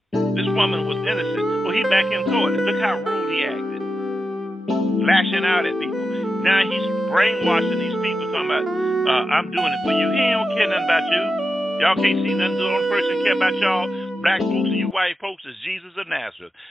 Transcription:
0.13 2.22 B2 medium
0.13 2.22 G3 medium
0.13 2.22 D4 medium
0.13 2.23 E4 medium
0.13 2.23 A4 medium
0.47 1.08 G4 medium
1.07 1.36 B4 medium
1.37 1.79 A4 medium
1.84 2.29 C5 medium
2.26 4.65 G3 medium
2.26 4.65 C4 medium
2.26 4.65 D4 medium
2.26 4.65 E4 medium
2.26 2.57 B4 medium
2.26 4.66 B4 medium
2.58 3.01 B4 loud
3.06 3.51 A4 medium
3.49 3.79 G4 medium
3.80 4.66 G4 medium
4.68 7.07 G3 medium
4.68 7.08 A3 medium
4.68 7.08 C4 medium
4.68 7.08 E4 medium
4.68 7.08 A4 medium
5.32 5.94 G4 medium
5.93 6.25 B4 medium
6.24 6.72 A4 medium
6.70 7.13 C5 medium
7.16 7.42 B4 medium
7.41 9.80 F#3 medium
7.41 9.80 A3 medium
7.41 9.81 B3 soft
7.41 9.81 E4 soft
7.41 7.50 G4 soft
7.46 7.95 B4 medium
7.50 9.85 A4 medium
7.93 8.38 A4 medium
8.37 8.65 F#4 medium
8.66 9.25 F#4 medium
9.57 9.84 F#5 loud
9.83 11.92 G3 medium
9.83 11.93 B3 medium
9.83 11.93 D4 soft
9.83 11.93 E4 soft
9.83 11.94 A4 medium
9.88 10.15 E5 medium
10.18 10.49 E5 medium
10.48 10.79 D5 medium
10.78 11.10 F#5 medium
11.08 11.40 E5 medium
11.39 11.98 D5 medium
11.96 14.35 G3 medium
11.96 14.35 C4 medium
11.96 14.36 D4 medium
11.96 14.36 E4 medium
11.96 14.36 B4 medium
12.28 14.36 B4 loud
14.39 14.91 G3 medium
14.39 14.91 A3 medium
14.39 14.91 C4 medium
14.39 14.91 E4 medium
14.39 14.91 A4 medium

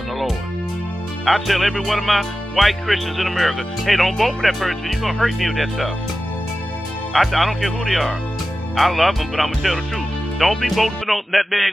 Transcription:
0.00 0.26 C2 medium
0.00 0.32 F3 medium
0.00 0.70 A3 medium
0.00 0.39 C4 soft
0.00 0.32 F4 medium
0.29 1.42 F2 medium
0.29 2.61 F3 medium
0.29 4.88 F4 medium
0.29 1.83 F4 medium
0.29 9.50 A4 medium
0.29 4.88 D5 medium
0.29 2.59 A5 medium
0.29 kick medium
0.29 closed hi-hat medium
0.68 1.45 A3 soft
0.68 closed hi-hat soft
1.07 2.22 D4 medium
1.07 closed hi-hat soft
1.45 2.57 A1 medium
1.45 3.01 A3 medium
1.45 cross-stick medium
1.45 closed hi-hat medium
1.85 2.61 F4 medium
1.85 closed hi-hat medium
2.23 3.39 D4 soft
2.23 closed hi-hat medium
2.61 3.73 F2 medium
2.61 4.93 F3 medium
2.61 4.16 F4 medium
2.61 4.91 G5 medium
2.61 kick loud
2.61 closed hi-hat medium
3.00 3.78 A3 medium
3.00 closed hi-hat soft
3.38 4.54 D4 medium
3.38 closed hi-hat soft
3.77 4.88 A1 medium
3.77 5.32 A3 medium
3.77 cross-stick medium
3.77 closed hi-hat medium
4.17 4.94 F4 medium
4.17 cross-stick soft
4.17 closed hi-hat medium
4.54 5.01 D4 medium
4.54 closed hi-hat medium
4.92 6.04 A1 loud
4.92 7.23 A2 medium
4.92 9.50 E4 medium
4.92 6.46 E4 medium
4.92 9.50 C5 medium
4.92 9.50 A5 medium
4.92 kick loud
4.92 closed hi-hat medium
5.31 7.63 A3 medium
5.31 closed hi-hat soft
5.70 6.85 C4 medium
5.70 closed hi-hat soft
6.08 7.20 E2 medium
6.08 8.38 E3 medium
6.08 cross-stick loud
6.08 closed hi-hat medium
6.47 7.24 E4 medium
6.47 closed hi-hat medium
6.85 8.00 C4 medium
6.85 closed hi-hat medium
7.24 8.35 A1 loud
7.24 9.55 A2 medium
7.24 8.76 E4 medium
7.24 kick loud
7.24 closed hi-hat medium
7.63 9.93 A3 medium
7.63 closed hi-hat soft
8.01 9.14 C4 medium
8.01 closed hi-hat soft
8.39 9.51 E2 medium
8.39 9.55 E3 medium
8.39 cross-stick loud
8.39 closed hi-hat medium
8.78 9.62 E4 medium
8.78 closed hi-hat medium
9.16 9.62 C4 medium
9.16 kick medium
9.16 closed hi-hat soft
9.53 11.02 D2 loud
9.53 10.70 D3 medium
9.53 11.02 F4 medium
9.53 11.02 A4 medium
9.53 11.02 D5 medium
9.53 11.02 A5 medium
9.53 kick loud
9.53 crash medium
9.74 10.11 D4 medium
9.93 10.31 A3 medium
9.93 ride soft
10.12 10.51 D4 medium
10.31 11.02 A3 medium
10.31 ride soft
10.52 10.89 D4 medium
10.69 11.02 D3 medium
10.69 snare loud
10.69 ride medium
10.90 11.02 D4 medium

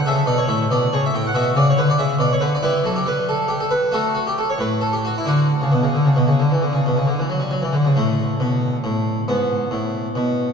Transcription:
0.06 0.22 C#3 medium
0.06 1.30 A4 soft
0.06 0.28 E5 medium
0.26 0.42 B2 medium
0.26 0.37 D5 medium
0.38 0.48 C#5 medium
0.48 0.63 A2 medium
0.48 0.66 E5 medium
0.71 0.85 B2 medium
0.71 0.92 D5 medium
0.93 1.07 C#3 medium
0.93 1.03 C#5 medium
1.06 1.14 E5 medium
1.14 1.28 A2 medium
1.14 1.24 G5 medium
1.27 1.35 F#5 medium
1.34 1.49 B2 medium
1.34 2.58 F#4 soft
1.34 1.56 E5 medium
1.55 1.71 C#3 medium
1.55 1.66 D5 medium
1.70 1.78 C#5 medium
1.77 1.92 D3 medium
1.77 1.88 B4 medium
1.90 1.99 D5 medium
1.98 2.13 C#3 medium
1.98 2.16 E5 medium
2.19 2.34 B2 medium
2.19 2.30 D5 medium
2.33 2.42 C#5 medium
2.40 2.55 D3 medium
2.40 2.51 B4 medium
2.55 2.63 D5 medium
2.62 2.78 G3 medium
2.62 3.88 E4 soft
2.62 2.84 B4 medium
2.84 2.99 F#3 medium
2.84 2.95 A4 medium
2.96 3.06 G4 medium
3.06 3.68 G3 medium
3.06 3.25 B4 medium
3.29 3.49 A4 medium
3.48 3.59 G4 medium
3.60 3.71 A4 medium
3.71 3.92 B4 medium
3.92 4.40 A3 soft
3.92 4.13 F#4 soft
3.92 4.11 A4 medium
4.15 4.25 F#4 medium
4.27 4.37 G4 medium
4.38 4.48 A4 medium
4.50 4.59 C#5 medium
4.58 5.07 A2 soft
4.58 4.81 B4 medium
4.81 4.92 A4 medium
4.93 5.04 G4 medium
5.05 5.15 F#4 medium
5.18 5.28 E4 medium
5.25 5.51 D3 soft
5.25 7.93 D4 soft
5.25 6.99 F#4 medium
5.61 5.71 C#3 soft
5.72 5.82 B2 soft
5.83 5.94 C#3 soft
5.95 6.05 D3 soft
6.05 6.16 C#3 soft
6.16 6.27 B2 soft
6.27 6.38 C#3 soft
6.39 6.50 D3 soft
6.52 6.62 E3 soft
6.62 6.73 D3 soft
6.73 6.84 C#3 soft
6.86 6.96 B2 soft
6.97 7.07 C#3 soft
7.07 7.18 D3 soft
7.19 7.29 E3 soft
7.30 7.40 F#3 soft
7.40 7.51 G3 soft
7.51 7.62 F#3 soft
7.62 7.73 E3 soft
7.73 7.84 D3 soft
7.85 7.96 C#3 soft
7.96 8.31 A2 medium
7.96 9.24 A3 soft
8.40 8.75 B2 medium
8.84 9.19 A2 medium
9.28 9.63 G#2 medium
9.28 10.53 B3 soft
9.71 10.06 A2 medium
10.15 10.49 B2 medium

